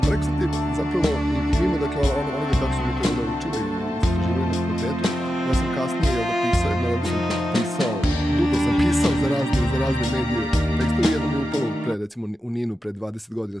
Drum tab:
CC |----------------|----------------|x---------------|
HH |x-x-x-x-x-x-x-x-|x-xxx-x-x-x-----|--x-x-x-x-x-x-x-|
SD |----o-------o---|----o-------oooo|----o------oo---|
BD |o-----o-o-o-----|o-----o-o-o-----|o-----o---o-----|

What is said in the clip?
Pa rekao sam ti, zapravo, i, i mimo, dakle, on, onoga kako smo mi to, jel da, učili i istraživali na fakultetu, ja sam kasnije, jel da, pisao jedno vreme sam pisao, dugo sam pisao za razne, za razne medije tekstove, jedno mi je upalo pre, recimo u Ninu, pre 20 godina